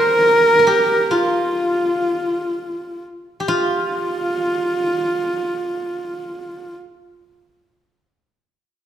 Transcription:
Already playing: guzheng G4 A#4 C5, horsehead fiddle A#4
0.59 guzheng A#4
0.67 guzheng G4
1.11 guzheng F4, horsehead fiddle F4
3.40 guzheng G4
3.48 guzheng F4, horsehead fiddle F4

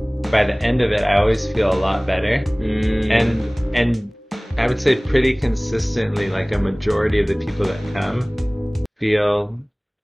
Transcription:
Already playing: fingered electric bass C2, vibraphone D4 D#4 G4 C5
0.24 snare, closed hi-hat
0.61 fingered electric bass A#1, vibraphone D4 D#4 G4 C5, kick, closed hi-hat
0.98 fingered electric bass G1, closed hi-hat
1.17 kick
1.34 vibraphone D4 D#4 G4 C5, closed hi-hat
1.55 fingered electric bass C2, snare
1.72 snare, closed hi-hat
1.92 snare
2.46 fingered electric bass C2, vibraphone D4 D#4 G4 C5, kick, closed hi-hat
2.83 kick, closed hi-hat
3.02 closed hi-hat
3.20 snare, closed hi-hat
3.40 snare
3.57 fingered electric bass A#1, vibraphone D4 D#4 G4 C5, kick, closed hi-hat
3.76 closed hi-hat
3.94 closed hi-hat
4.31 snare, closed hi-hat
4.51 vibraphone D4 D#4 G4 C5, kick
4.68 fingered electric bass C2, closed hi-hat
4.87 snare, closed hi-hat
5.05 fingered electric bass G1, vibraphone D4 D#4 G4 A#4, kick
5.25 closed hi-hat
5.41 fingered electric bass G#1, vibraphone B3 D#4 G#4 B4, kick, closed hi-hat
5.79 kick, closed hi-hat
6.16 snare, closed hi-hat
6.53 fingered electric bass F#1, vibraphone B3 D#4 G#4 B4, kick, closed hi-hat
6.90 fingered electric bass D#2, closed hi-hat
7.10 kick
7.27 vibraphone B3 D#4 G#4 B4, closed hi-hat
7.47 fingered electric bass G#1, snare
7.64 snare, closed hi-hat
7.85 snare
8.02 snare, closed hi-hat
8.21 closed hi-hat
8.38 fingered electric bass G#1, vibraphone B3 D#4 G#4 B4, kick, closed hi-hat
8.75 kick, closed hi-hat

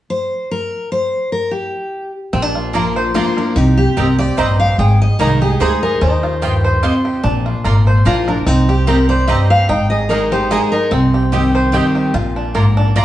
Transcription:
0.10 steel-string acoustic guitar C5
0.51 steel-string acoustic guitar A#4
0.92 steel-string acoustic guitar C5
1.32 steel-string acoustic guitar A#4
1.51 steel-string acoustic guitar G4
2.33 upright bass A#1, steel-string acoustic guitar A#2, five-string banjo C4
2.42 five-string banjo D4
2.55 five-string banjo F4
2.73 steel-string acoustic guitar F3 A#3 D4 F4, mandolin A#3 F4 D5 A#5, five-string banjo A#4
2.96 five-string banjo C5
3.14 steel-string acoustic guitar F3 A#3 D4 F4, mandolin A#3 F4 D5 A#5, five-string banjo F4
3.37 steel-string acoustic guitar D4, five-string banjo A#4
3.56 upright bass C2, steel-string acoustic guitar C3 D#4, five-string banjo G4
3.77 steel-string acoustic guitar G4
3.97 upright bass C2, steel-string acoustic guitar C3 A#4, mandolin C4 G4 D#5 A#5, five-string banjo C4
4.19 five-string banjo G4, steel-string acoustic guitar D5
4.37 upright bass A#1, steel-string acoustic guitar G2 D#5, mandolin C4 G4 D#5 A#5, five-string banjo C5
4.60 five-string banjo G4, steel-string acoustic guitar F5
4.78 upright bass G#1, steel-string acoustic guitar G#2 G5, five-string banjo G#4
5.02 steel-string acoustic guitar D#5
5.19 upright bass C2, steel-string acoustic guitar D#3 G#3 D#4 G#4 A#4, mandolin A#3 G#4 D#5 A#5, five-string banjo D#4
5.41 steel-string acoustic guitar D#4 G4 G#4, five-string banjo G#4
5.60 upright bass D2, steel-string acoustic guitar G#3 D#4 G#4, mandolin A#3 G#4 D#5 A#5, five-string banjo C5
5.83 five-string banjo G#4, steel-string acoustic guitar A#4
6.01 upright bass D#2, steel-string acoustic guitar D#3 C5, five-string banjo C#4
6.10 five-string banjo D#4
6.23 five-string banjo F4
6.42 steel-string acoustic guitar G2, mandolin A#3 F4 D#5 G5, five-string banjo G4
6.64 five-string banjo C5
6.83 steel-string acoustic guitar C3, mandolin A#3 F4 D#5 G5, five-string banjo F4
7.05 five-string banjo G4
7.23 upright bass A#1, steel-string acoustic guitar A#2, five-string banjo D4
7.46 five-string banjo F4
7.64 upright bass G#1, steel-string acoustic guitar G#2, mandolin A#3 F4 D5 A#5, five-string banjo A#4
7.87 five-string banjo C5
8.05 upright bass A#1, steel-string acoustic guitar A#2 F4, mandolin A#3 F4 D5 A#5, five-string banjo D4
8.28 steel-string acoustic guitar D4, five-string banjo A#4
8.46 upright bass C2, steel-string acoustic guitar C3 D#4, five-string banjo C4
8.69 five-string banjo G4, steel-string acoustic guitar G4
8.87 steel-string acoustic guitar C3 A#4, mandolin C4 G4 D#5 A#5, five-string banjo C4
9.09 five-string banjo C5, steel-string acoustic guitar D5
9.27 steel-string acoustic guitar G2 D#5, mandolin C4 G4 D#5 A#5, five-string banjo G4
9.50 five-string banjo C4, steel-string acoustic guitar F5
9.69 upright bass G#1, steel-string acoustic guitar G#2 G5, five-string banjo D#4
9.90 five-string banjo G#4, steel-string acoustic guitar D#5
10.09 steel-string acoustic guitar D#3 G#3 D#4 G#4 A#4, mandolin A#3 G#4 D#5 A#5, five-string banjo D#4
10.32 steel-string acoustic guitar D#4 G4 G#4, five-string banjo C5
10.51 steel-string acoustic guitar D#3 G#3 D#4 G#4, mandolin A#3 G#4 D#5 A#5, five-string banjo G#4
10.72 five-string banjo D#4, steel-string acoustic guitar A#4
10.91 upright bass C2, steel-string acoustic guitar C3, five-string banjo C4
11.14 five-string banjo G4
11.32 steel-string acoustic guitar D#3 G3 C4 G4, mandolin C4 G4 D#5 G5, five-string banjo G4
11.55 five-string banjo C5
11.72 steel-string acoustic guitar D#3 G3 C4 G4, mandolin C4 G4 D#5 G5, five-string banjo G4
11.95 five-string banjo G4
12.14 upright bass A#1, steel-string acoustic guitar A#2, five-string banjo F4
12.36 five-string banjo D4
12.55 steel-string acoustic guitar G#2, mandolin A#3 F4 D5 A#5, five-string banjo A#4
12.77 five-string banjo D4
12.96 steel-string acoustic guitar A#2 F4, mandolin A#3 F4 D5 A#5, five-string banjo F4

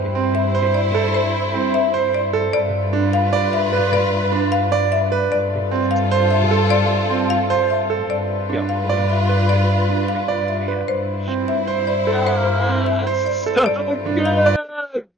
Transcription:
Already playing: double bass section G2, violin section E4 C5
0.15 grand piano C4
0.35 marimba E5
0.55 grand piano C5
0.74 marimba D5
0.95 grand piano A4
1.14 marimba C5
1.54 grand piano C4
1.74 marimba E5
1.94 grand piano C5
2.15 marimba D5
2.33 grand piano A4
2.53 double bass section G2, violin section F4 B4, marimba D5
2.93 grand piano D4
3.13 marimba F5
3.33 grand piano D5
3.53 marimba E5
3.73 grand piano B4
3.93 marimba D5
4.32 grand piano D4
4.52 marimba F5
4.72 grand piano D5
4.92 marimba E5
5.12 grand piano B4
5.31 double bass section G2, violin section F4 A4, marimba D5
5.71 grand piano C4
5.91 marimba F5
6.11 grand piano C5
6.31 marimba E5
6.51 grand piano A4
6.70 marimba D5
7.10 grand piano C4
7.30 marimba F5
7.50 grand piano C5
7.70 marimba E5
7.90 grand piano A4
8.09 double bass section G2, violin section F4 B4, marimba D5
8.50 grand piano D4
8.69 marimba F5
8.89 grand piano D5
9.10 marimba E5
9.29 grand piano B4
9.49 marimba D5
9.89 grand piano D4
10.08 marimba F5
10.28 grand piano D5
10.48 marimba E5
10.68 grand piano B4
10.88 double bass section G2, violin section E4 C5, marimba C5
11.28 grand piano C4
11.48 marimba E5
11.67 grand piano C5
11.87 marimba D5
12.07 grand piano A4
12.27 marimba C5
12.67 grand piano C4
12.86 marimba E5
13.07 grand piano C5
13.26 marimba D5
13.46 grand piano A4
13.66 double bass section G2, violin section F4 B4, marimba D5
14.06 grand piano D4
14.25 marimba F5
14.46 grand piano D5

